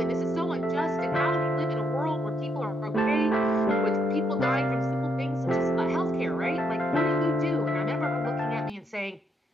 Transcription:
0.00 0.28 F3 medium
0.00 0.29 C4 medium
0.00 0.29 G4 medium
0.00 0.30 A4 medium
0.00 0.30 E5 medium
0.63 0.77 A4 soft
0.63 0.77 E5 medium
0.77 0.98 E5 medium
0.77 0.98 A5 medium
0.99 1.14 C5 medium
0.99 1.33 F5 medium
1.12 2.30 D3 medium
1.12 2.31 D4 medium
1.12 2.31 F4 medium
1.12 2.32 C5 medium
1.16 2.32 E5 loud
2.94 3.24 A3 medium
2.94 3.24 E4 medium
2.94 3.25 G4 medium
2.94 3.25 C5 medium
2.94 3.26 A5 medium
3.31 3.67 A3 medium
3.31 3.68 E4 medium
3.31 3.68 G4 medium
3.31 3.69 C5 medium
3.31 3.69 E5 medium
3.67 4.28 G3 medium
3.67 4.28 D4 medium
3.67 4.29 A4 medium
3.67 4.29 B4 medium
3.67 4.30 F5 medium
4.39 5.29 C3 medium
4.39 5.30 C4 medium
4.39 5.30 A#4 medium
4.39 5.31 D5 medium
4.39 5.31 F5 medium
5.47 6.09 F3 medium
5.47 6.09 C4 medium
5.47 6.10 G4 medium
5.47 6.10 A4 medium
5.51 6.11 E5 loud
6.43 6.58 C5 medium
6.43 6.57 F5 medium
6.58 6.79 E5 medium
6.58 6.78 A5 medium
6.80 6.94 C5 medium
6.80 7.14 F5 medium
6.93 8.11 D3 medium
6.93 8.11 D4 medium
6.93 8.12 F4 medium
6.93 8.12 C5 medium
6.93 7.66 E5 medium
7.67 8.01 E5 medium
8.03 8.23 F5 medium
8.25 8.39 G5 medium
8.39 8.70 A5 medium

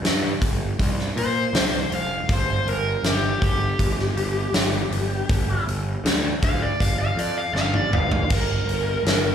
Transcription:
0.02 0.32 G2 medium
0.02 snare loud
0.02 open hi-hat medium
0.41 0.71 G1 medium
0.41 kick medium
0.41 open hi-hat medium
0.79 1.08 C2 medium
0.79 kick medium
0.79 open hi-hat medium
0.99 snare soft
1.16 1.45 A#2 medium
1.16 1.90 C5 medium
1.16 open hi-hat medium
1.53 1.83 C2 medium
1.53 snare loud
1.53 open hi-hat medium
1.90 2.20 F1 medium
1.90 open hi-hat medium
1.95 2.30 F5 medium
2.29 2.58 G1 loud
2.29 kick loud
2.29 open hi-hat medium
2.33 2.68 C5 loud
2.65 2.95 G1 medium
2.65 3.04 A#4 medium
2.65 open hi-hat medium
3.03 3.33 G1 medium
3.03 3.41 G4 loud
3.03 snare loud
3.03 open hi-hat medium
3.42 3.71 G1 medium
3.42 5.64 G4 medium
3.42 kick medium
3.42 open hi-hat medium
3.79 4.09 G1 medium
3.79 kick medium
3.79 open hi-hat medium
3.99 snare soft
4.16 4.46 G1 medium
4.16 open hi-hat medium
4.52 4.83 G1 medium
4.52 snare loud
4.52 open hi-hat medium
4.91 5.21 G1 medium
4.91 open hi-hat medium
5.29 5.59 G1 medium
5.29 kick loud
5.29 open hi-hat medium
5.65 5.96 G1 medium
5.65 open hi-hat medium
6.04 6.34 D2 medium
6.04 snare loud
6.04 open hi-hat medium
6.42 6.72 D2 medium
6.42 6.62 F5 loud
6.42 kick loud
6.42 open hi-hat medium
6.62 6.80 D5 medium
6.80 7.10 G1 medium
6.80 6.99 F5 medium
6.80 kick medium
6.80 open hi-hat medium
7.01 7.18 F5 medium
7.15 7.46 F2 medium
7.15 7.36 D5 medium
7.15 open hi-hat medium
7.37 7.55 F5 medium
7.53 7.83 G1 medium
7.53 7.74 F5 loud
7.53 snare medium
7.74 7.93 D5 loud
7.74 high tom medium
7.91 8.21 G1 medium
7.91 8.30 F5 medium
7.91 mid tom medium
8.12 floor tom medium
8.30 8.60 G1 medium
8.30 9.34 A#4 loud
8.30 kick loud
8.30 open hi-hat medium
8.30 crash medium
8.66 8.96 G1 medium
8.66 open hi-hat medium
9.03 9.34 G1 medium
9.03 snare loud
9.03 open hi-hat medium

